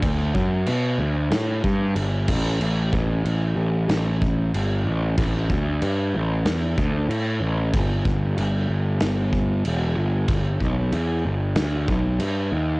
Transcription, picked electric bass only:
\new Staff \with { instrumentName = "Picked electric bass" } { \clef bass \time 4/4 \key d \mixolydian \tempo 4 = 94 d,8 fis,8 b,8 d,8 a,8 g,8 g,,8 a,,8 | a,,8 a,,8 a,,8 a,,8 a,,4 g,,8 a,,8 | a,,8 d,8 g,8 a,,8 e,8 d,8 a,8 a,,8 | g,,8 g,,8 g,,8 g,,8 g,,4 e,,8 g,,8 |
g,,8 b,,8 e,8 g,,8 d,8 b,,8 g,8 dis,8 | }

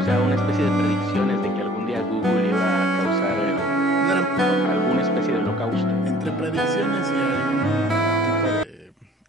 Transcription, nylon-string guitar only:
\new Staff \with { instrumentName = "Nylon-string guitar" } { \time 4/4 \key cis \minor \tempo 4 = 111 << { <fis b d'>4 <fis b d'>8 r8 <b f' a'>8 <b f' a'>4 <cis' e' a'>8~ | <cis' e' a'>4. <cis' e' a'>4 <cis' e' a'>4. | <fis c' e'>4 <fis c' e'>4 r8 <fis c' e'>4 <e b dis'>8~ | <e b dis'>4. <e b dis'>4 <e b>4. | } \\ { gis,2 g2 | fis2 cis2 | d2 a,2 | cis2 gis,2 | } >> }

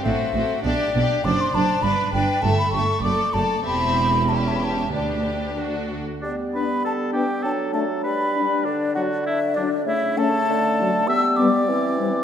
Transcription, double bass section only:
\new Staff \with { instrumentName = "Double bass section" } { \clef bass \time 2/4 \key g \mixolydian \tempo 4 = 99 a,,8 a,,8 b,,8 b,,8 | \key g \major fis,,8 fis,,8 g,,8 g,,8 | g,,8 g,,8 fis,,8 fis,,8 | e,,2 |
d,4. r8 | r2 | r2 | r2 |
r2 | r2 | }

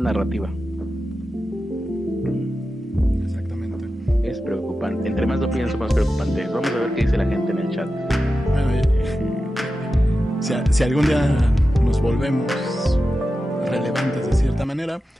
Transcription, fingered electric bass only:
\new Staff \with { instrumentName = "Fingered electric bass" } { \clef bass \time 4/4 \key d \minor \tempo 4 = 82 r1 | r1 | d,8. r8. c,8 r4 c,8 g,,8 | f,,8. r8. a,,8 r4 d,16 d,16 fis,,8 |
g,,8. r8. f,,8 r4. a,,8 | }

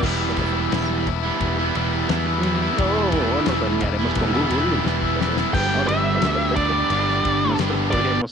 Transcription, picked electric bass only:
\new Staff \with { instrumentName = "Picked electric bass" } { \clef bass \time 4/4 \key e \minor \tempo 4 = 87 e,,8 e,,8 e,,4 e,,8 e,,8 e,4 | e,,4 e,,8 e,,8 e,,8 e,,8 e,,4 | g,,8 g,,8 d,4 g,,8 g,,8 g,,4 | }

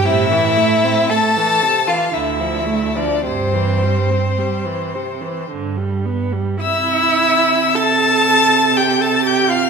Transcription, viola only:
\new Staff \with { instrumentName = "Viola" } { \clef bass \time 3/4 \key c \major \tempo 4 = 55 c16 e16 a16 c'16 a16 e16 c16 e16 d16 f16 a16 f16 | c16 e16 g16 c'16 g16 e16 c16 e16 d16 g16 b16 g16 | e'4 a'4 g'16 a'16 g'16 f'16 | }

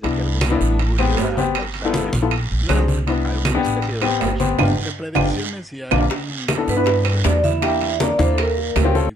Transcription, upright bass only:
\new Staff \with { instrumentName = "Upright bass" } { \clef bass \time 4/4 \key c \major \tempo 4 = 158 c,4. a,,4. g,,4~ | g,,4. bes,,4 bes,,8 c,4~ | c,4. a,,4. g,,4 | g,,8 r4 g,,8 r4. bes,,8 |
r4. g,4. e,4~ | e,4. ees,4. d,4 | }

